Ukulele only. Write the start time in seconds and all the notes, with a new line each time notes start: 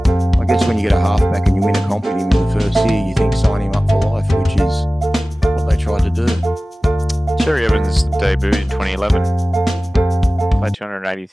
0.05 C4 G4 A4 F5
0.49 C4 G4 A4 F5
0.90 C4 G4 A4 F5
1.18 C4 G4 A4 F5
1.62 C4 A4 F5
2.03 C4 G4 A4 F5
2.31 C4 G4 A4 E5
2.75 C4 G4 A4 E5
3.16 C4 G4 A4 E5
3.44 C4 G4 A4 E5
3.88 C4 A4 E5
4.29 C4 G4 A4 E5
4.58 F4 A4 D5 F5
5.01 F4 A4 F5
5.42 F4 A4 D5 F5
5.86 F4 A4 F5
6.43 F4 A4 F5
6.84 F4 A4 D5 F5
7.27 F4 A4 F5
7.68 F4 A4 D5 F5
8.12 F4 A4 F5
8.69 F4 A4 F5
9.10 C4 G4 A4 F5
9.53 C4 A4 F5
9.94 C4 G4 A4 F5
10.38 C4 A4 F5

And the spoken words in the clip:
I guess when you get a halfback and you win a comp with him in the first year, you think sign him up for life, which is what they tried to do. Cherry Evans debuted in 2011. Played 280.